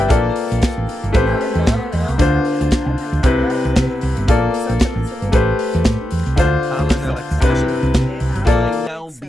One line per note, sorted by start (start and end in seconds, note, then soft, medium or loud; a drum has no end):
0.00 0.12 C3 medium
0.00 0.12 C4 medium
0.00 0.12 E4 medium
0.00 0.12 G4 medium
0.00 0.24 B4 medium
0.00 0.11 D5 medium
0.00 0.12 E5 medium
0.00 0.23 G5 medium
0.08 0.29 A#1 loud
0.08 1.12 A#3 medium
0.08 1.12 F4 medium
0.08 1.13 A4 medium
0.08 1.13 D5 medium
0.08 kick loud
0.08 closed hi-hat medium
0.36 open hi-hat medium
0.52 0.59 A#1 medium
0.52 closed hi-hat medium
0.62 kick loud
0.62 snare loud
0.62 closed hi-hat medium
0.78 0.86 A1 medium
0.89 open hi-hat medium
1.04 1.11 G1 medium
1.04 closed hi-hat soft
1.12 1.33 A1 loud
1.12 2.16 A3 medium
1.12 2.16 G4 medium
1.12 2.17 B4 medium
1.12 2.18 C5 medium
1.12 kick loud
1.12 closed hi-hat medium
1.41 open hi-hat medium
1.55 1.64 E2 loud
1.55 closed hi-hat soft
1.67 1.78 A2 loud
1.67 kick loud
1.67 snare loud
1.67 closed hi-hat medium
1.92 2.04 E2 medium
1.92 open hi-hat medium
2.08 2.16 C2 medium
2.08 closed hi-hat medium
2.18 2.38 D2 loud
2.18 3.21 D3 medium
2.18 3.22 D4 medium
2.18 3.22 F4 medium
2.18 3.23 C5 medium
2.18 kick loud
2.18 closed hi-hat medium
2.45 open hi-hat medium
2.61 2.69 D2 medium
2.61 closed hi-hat medium
2.71 kick loud
2.71 snare loud
2.71 closed hi-hat medium
2.86 2.94 C2 loud
2.98 open hi-hat medium
3.13 3.21 D2 medium
3.13 closed hi-hat soft
3.23 3.42 C2 medium
3.23 4.26 C3 medium
3.23 4.26 C4 medium
3.23 4.27 E4 medium
3.23 4.27 B4 medium
3.23 kick loud
3.23 closed hi-hat medium
3.50 open hi-hat medium
3.65 3.73 C2 loud
3.65 closed hi-hat soft
3.76 3.87 C3 medium
3.76 kick medium
3.76 snare loud
3.76 closed hi-hat medium
4.01 4.13 C2 medium
4.01 open hi-hat medium
4.17 4.25 G1 loud
4.17 closed hi-hat medium
4.28 4.47 A#1 medium
4.28 5.30 A#3 medium
4.28 5.31 F4 medium
4.28 5.31 A4 medium
4.28 5.32 D5 medium
4.28 kick loud
4.28 closed hi-hat medium
4.54 open hi-hat medium
4.69 4.77 A#1 medium
4.69 closed hi-hat medium
4.80 kick loud
4.80 snare loud
4.80 closed hi-hat medium
4.96 5.04 A1 medium
5.07 open hi-hat medium
5.22 5.30 G1 medium
5.22 closed hi-hat soft
5.32 5.51 A1 loud
5.32 6.35 A3 medium
5.32 6.35 G4 medium
5.32 6.36 B4 medium
5.32 6.36 C5 medium
5.32 kick loud
5.32 closed hi-hat medium
5.59 open hi-hat medium
5.74 5.82 E2 loud
5.74 closed hi-hat soft
5.84 5.96 A2 loud
5.84 kick loud
5.84 snare loud
5.84 closed hi-hat medium
6.11 6.22 E2 medium
6.11 open hi-hat medium
6.26 6.34 C2 medium
6.26 closed hi-hat medium
6.36 6.56 D2 medium
6.36 7.39 D3 medium
6.36 7.40 D4 medium
6.36 7.40 F4 medium
6.36 7.41 C5 medium
6.36 kick loud
6.36 closed hi-hat medium
6.63 open hi-hat medium
6.79 6.87 D2 medium
6.79 closed hi-hat medium
6.89 kick loud
6.89 snare loud
6.89 closed hi-hat medium
7.05 7.13 C2 medium
7.16 open hi-hat medium
7.31 7.39 D2 medium
7.31 closed hi-hat soft
7.40 7.60 C2 medium
7.40 8.44 C3 medium
7.40 8.44 C4 medium
7.40 7.49 D4 medium
7.40 8.45 B4 medium
7.40 kick loud
7.40 closed hi-hat medium
7.49 8.48 E4 medium
7.68 open hi-hat medium
7.83 7.91 C2 loud
7.83 closed hi-hat soft
7.94 8.05 C3 loud
7.94 kick loud
7.94 snare loud
7.94 closed hi-hat medium
8.20 8.31 C2 medium
8.20 open hi-hat medium
8.35 8.43 G1 medium
8.35 closed hi-hat medium
8.45 8.65 A#1 medium
8.45 8.87 A#3 medium
8.45 8.87 F4 medium
8.45 8.87 A4 medium
8.45 8.87 D5 medium
8.45 kick loud
8.45 closed hi-hat medium
8.72 open hi-hat medium